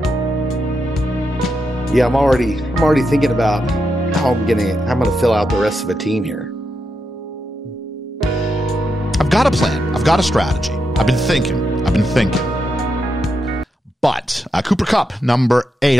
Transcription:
<<
  \new Staff \with { instrumentName = "Tine electric piano" } { \time 6/8 \key gis \dorian \tempo 4. = 44 << { <dis' dis''>4. <b b'>4. | <dis' dis''>4 <cis' cis''>8 <cis' cis''>4 <ais ais'>8 | gis'2~ gis'8 r8 | r2. |
r2 <dis'' fis''>16 <eis'' gis''>8 <dis'' fis''>16 | } \\ { <dis cis' ais'>2. | <eis gis cis'>4. r4. | <gis b cis'>4. r4. | <gis dis' fis' ais' b'>4. <gis dis' fis' ais' b'>4. |
<b, b dis' ais' cis''>4. <b, b dis' ais' dis''>4. | } >> }
  \new Staff \with { instrumentName = "String section" } { \clef bass \time 6/8 \key gis \dorian << { <b, fis dis'>2. | <eis gis eis'>2. | r2. | <gis b fis'>2. |
<fis b dis'>2. | } \\ { cis2.~ | cis2. | r2. | dis2. |
cis2. | } >> }
  \new Staff \with { instrumentName = "Fingered electric bass" } { \clef bass \time 6/8 \key gis \dorian b,,4 b,,2 | ais,,4 eis,2 | r2. | gis,,4 dis,2 |
b,,4 b,,2 | }
  \new DrumStaff \with { instrumentName = "Drums" } \drummode { \time 6/8 <hh bd>8 hh8 <hh bd>8 <hh sn>8 hh8 <hh bd>8 | <hh bd>8 hh8 <hh bd>8 <hh sn>8 hh8 <hh bd>8 | <cymc bd>4. r4. | <cymc bd>8 hh8 <hh bd>8 <hh sn>8 hh8 <hh bd>8 |
<hh bd>8 hh8 <hh bd>8 <hh sn>8 hh8 <hh bd>8 | }
>>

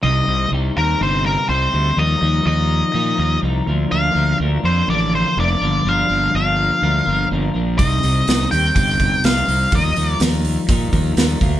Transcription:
<<
  \new Staff \with { instrumentName = "Lead electric guitar" } { \time 4/4 \key c \minor \tempo 4 = 124 ees''4 r8 bes'8 c''8 bes'8 c''4 | ees''4 ees''2 r4 | f''4 r8 c''8 d''8 c''8 d''4 | f''4 f''2 r4 |
ees''4. g''8 g''4 f''4 | ees''4 r2. | }
  \new Staff \with { instrumentName = "Clean electric guitar" } { \time 4/4 \key c \minor <c g c' ees' g'>8 <c' ees' g'>8 <g c' ees' g'>4 <c g c' ees' g'>8 <c' ees' g'>8 <g c' ees' g'>8 <c' ees' g'>8 | <ees f g ees' bes'>8 <g ees' bes'>8 <f g ees' bes'>4 <ees f g ees' bes'>8 <g ees' bes'>8 <f g ees' bes'>8 <d f bes d' bes'>8 | <d f bes d' bes'>8 <bes d' bes'>8 <f bes d' bes'>4 <d f bes d' bes'>8 <bes d' bes'>8 <f bes d' bes'>8 <g, d f bes d' bes'>8 | <g, d f bes d' bes'>8 <f bes d' bes'>8 <f bes d' bes'>4 <g, d f bes d' bes'>8 <f bes d' bes'>8 <f bes d' bes'>8 <f bes d' bes'>8 |
<c g c' ees' g'>8 <c' ees' g'>8 <g c' ees' g'>4 <c g c' ees' g'>8 <c' ees' g'>8 <g c' ees' g'>8 <c' ees' g'>8 | <ees f g ees' bes'>8 <g ees' bes'>8 <f g ees' bes'>4 <ees f g ees' bes'>8 <g ees' bes'>8 <f g ees' bes'>8 <d bes f' bes'>8 | }
  \new Staff \with { instrumentName = "Fingered electric bass" } { \clef bass \time 4/4 \key c \minor c,8 c,8 c,8 ees,8 g,,4 c,8 d,8 | ees,8 ees,8 ees,4 bes,8 ees,8 c,8 d,8 | d,8 d,8 d,8 f,8 a,,4 f,,8 g,,8 | g,,8 g,,8 g,,4 d,8 g,,8 g,,8 bes,,8 |
c,8 c,8 c,8 ees,8 g,,4 c,8 c,8 | ees,8 ees,8 ees,4 bes,8 ees,8 ees,8 d,8 | }
  \new DrumStaff \with { instrumentName = "Drums" } \drummode { \time 4/4 r4 r4 r4 r4 | r4 r4 r4 r4 | r4 r4 r4 r4 | r4 r4 r4 r4 |
<hho bd>8 hho8 <hho sn>8 hho8 <hho bd>8 <hho bd>8 <hho sn>8 hho8 | <hho bd>8 hho8 <hho sn>8 hho8 <hho bd>8 <hho bd>8 <hho sn>8 <hho bd>8 | }
>>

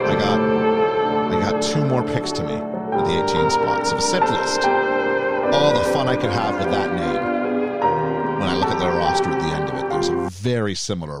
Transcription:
<<
  \new Staff \with { instrumentName = "Viola" } { \time 6/8 \key g \minor \tempo 4. = 48 a'2~ a'8 r8 | bes'4. c''4. | b'8 g'8 f'8 g'8 f'8 aes'8 | g'2. | }
  \new Staff \with { instrumentName = "Grand piano" } { \time 6/8 \key g \minor << { r2. | <g' g''>8 <bes' bes''>4 <a' a''>8 <g' g''>4 | <d' d''>2~ <d' d''>8 r8 | <bes' bes''>4 <a' a''>8 <g' g''>4 <f' f''>8 | } \\ { d,16 a,16 fis16 a16 d'16 fis'16 d'16 a16 d'16 fis'16 a16 fis16 | g,16 d'16 c'16 d'16 g16 d'16 bes16 d'16 bes16 d'16 bes16 d'16 | f,16 d'16 c'16 d'16 g16 d'16 b16 d'16 b16 d'16 b16 d'16 | ees,16 c'16 bes16 c'16 g16 c'16 g16 c'16 g16 c'16 g16 c'16 | } >> }
>>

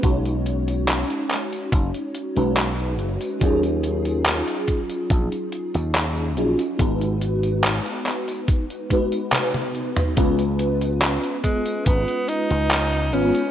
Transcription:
<<
  \new Staff \with { instrumentName = "FM electric piano" } { \time 4/4 \key cis \mixolydian \tempo 4 = 71 <gis cis' dis' fis' cis''>2~ <gis cis' dis' fis' cis''>8. <gis cis' dis' fis' b'>16 r4 | <fis cis' dis' eis' gis'>2.~ <fis cis' dis' eis' gis'>8 <fis cis' dis' eis' gis'>8 | <gis b dis' fis' b'>2~ <gis b dis' fis' b'>8 <gis b dis' fis' b'>4. | <gis b cis' eis' b'>2.~ <gis b cis' eis' b'>8 <gis b cis' eis' b'>8 | }
  \new Staff \with { instrumentName = "Tenor saxophone" } { \time 4/4 \key cis \mixolydian r1 | r1 | r1 | r4. gis8 b8 dis'4 cis'8 | }
  \new Staff \with { instrumentName = "Slap bass" } { \clef bass \time 4/4 \key cis \mixolydian b,,4~ b,,16 r8. fis,,16 r8 b,,8. fis,,16 r16 | dis,4~ dis,16 r8. ais,,16 r8 dis,8. ais,,16 r16 | gis,,4~ gis,,16 r2 r8. | cis,4~ cis,16 r8. gis,,16 r8 cis,8. gis,,16 r16 | }
  \new DrumStaff \with { instrumentName = "Drums" } \drummode { \time 4/4 <hh bd tamb>16 <hh tamb>16 hh16 <hh tamb>16 <hc hh tamb>16 <hh tamb>16 <hc hh>16 <hh tamb>16 <hh bd tamb>16 <hh tamb>16 hh16 <hh tamb>16 <hc hh tamb>16 tamb16 hh16 <hh tamb>16 | <hh bd tamb>16 <hh tamb>16 hh16 <hh tamb>16 <hc hh tamb>16 <hh tamb>16 <hh bd>16 <hh tamb>16 <hh bd tamb>16 <hh tamb>16 hh16 <hh tamb>16 <hc hh tamb>16 tamb16 hh16 <hh tamb>16 | <hh bd tamb>16 <hh tamb>16 hh16 <hh tamb>16 <hc hh tamb>16 <hh tamb>16 <hc hh>16 <hh tamb>16 <hh bd tamb>16 <hh tamb>16 <hh bd>16 <hh tamb>16 <hc hh tamb tommh>16 <tamb tommh>16 hh16 <hh tamb toml>16 | <hh bd tamb>16 <hh tamb>16 hh16 <hh tamb>16 <hc hh tamb>16 <hh tamb>16 <hh bd>16 <hh tamb>16 <hh bd tamb>16 <hh tamb>16 hh16 <hh tamb>16 <hc hh tamb>16 <hh tamb>16 hh16 <hh tamb>16 | }
>>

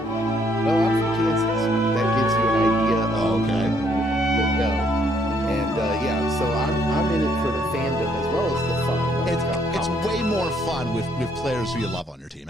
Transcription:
<<
  \new Staff \with { instrumentName = "Violin section" } { \time 4/4 \key a \mixolydian \tempo 4 = 62 g''1 | \key e \mixolydian a''1~ | a''4 gis''2. | }
  \new Staff \with { instrumentName = "Trumpet" } { \time 4/4 \key a \mixolydian g'4 a'8 b'8 cis''4. r8 | \key e \mixolydian fis''4 e''4 d''4 cis''4 | b'2.~ b'8 r8 | }
  \new Staff \with { instrumentName = "Violin section" } { \time 4/4 \key a \mixolydian << { cis'16 e'16 g'16 a'16 g'16 e'16 cis'16 e'16 g'16 a'16 g'16 e'16 cis'16 e'16 g'16 a'16 | \key e \mixolydian a16 cis'16 e'16 a'16 e'16 cis'16 a16 cis'16 a16 d'16 fis'16 a'16 fis'16 d'16 a16 d'16 | e''16 gis''16 b''16 e'''16 b''16 gis''16 e''16 gis''16 b''16 e'''16 b''16 gis''16 e''16 gis''16 b''16 e'''16 | } \\ { e'1~ | e'2 fis'2 | e'1 | } >> }
  \new Staff \with { instrumentName = "Viola section" } { \time 4/4 \key a \mixolydian e'2 fis'8 e'8 e'8 cis'8~ | \key e \mixolydian cis'4 cis'8 e'8 fis'2 | gis'2.~ gis'8 r8 | }
  \new Staff \with { instrumentName = "Cello section" } { \clef bass \time 4/4 \key a \mixolydian a,1 | \key e \mixolydian cis,2 d,2 | e,1 | }
  \new Staff \with { instrumentName = "Double bass section" } { \clef bass \time 4/4 \key a \mixolydian a,,1 | \key e \mixolydian cis,2 d,2 | e,,1 | }
>>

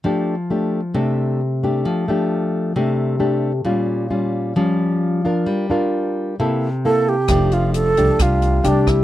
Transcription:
<<
  \new Staff \with { instrumentName = "Alto flute" } { \time 4/4 \key f \major \tempo 4 = 133 r1 | r1 | r1 | r2. a'8 g'8~ |
g'8 f'8 a'4 f'4 d'8 e'8 | }
  \new Staff \with { instrumentName = "Nylon-string guitar" } { \time 4/4 \key f \major << { <a d' g'>8 r8 <a d' g'>8 r8 <a d' g'>4 r8 <a d' g'>8~ | <a d' g'>8 <a d' g'>4. <a d' g'>4 <a d' g'>8 r8 | <g des' f'>4 <g des' f'>4 <g des' f'>4. <d' f' bes'>8~ | <d' f' bes'>8 <d' f' bes'>4. <bes e' a'>8 r8 <bes e' a'>8 r8 |
<a d' g'>4. <a d' g'>4. <a d' g'>4 | } \\ { f2 c2 | f2 c2 | bes,2 f2 | g2 c2 |
f2 c2 | } >> }
  \new Staff \with { instrumentName = "Upright bass" } { \clef bass \time 4/4 \key f \major r1 | r1 | r1 | r1 |
f,,4. c,16 r16 c,4 c,4 | }
  \new DrumStaff \with { instrumentName = "Drums" } \drummode { \time 4/4 r4 r4 r4 r4 | r4 r4 r4 r4 | r4 r4 r4 r4 | r4 r4 r4 r4 |
<hh bd ss>8 hh8 hh8 hh8 <hh bd ss>8 hh8 hh8 <hh bd ss>8 | }
>>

